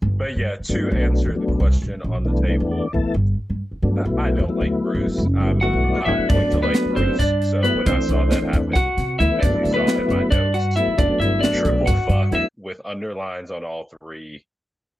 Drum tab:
CC |-------|-------|-------|-------|
HH |-------|-------|-------|-------|
SD |-------|-------|-------|-------|
BD |-------|-------|-------|-------|

CC |x------|-------|-------|-------|
HH |-xxxxxx|xxxxxxx|xxxxxxx|xxxxxxx|
SD |--o-o--|--o-oo-|--o----|--o----|
BD |o---o--|o--oo--|o---o--|o--oo--|